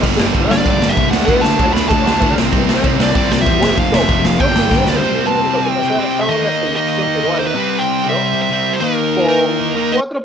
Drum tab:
CC |x-------|--------|--------|--------|
RD |--x-x-x-|x-x-x-x-|x-x-x-x-|x-x-x---|
SD |-o-o-o-o|-o-o-o-o|-o-o-o-o|-o-o-ooo|
BD |o-o-o-o-|o-o-o-o-|o-o-o-o-|o-o-o-o-|

CC |--------|--------|--------|--------|
RD |--------|--------|--------|--------|
SD |--------|--------|--------|--------|
BD |--------|--------|--------|--------|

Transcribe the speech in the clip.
parte del programa, y es aquí lo que vamos a hablar, un año sin buen toque. ¿Qué opiniones tienen lo que nos ha dejado la selección peruana, no? Con cuatro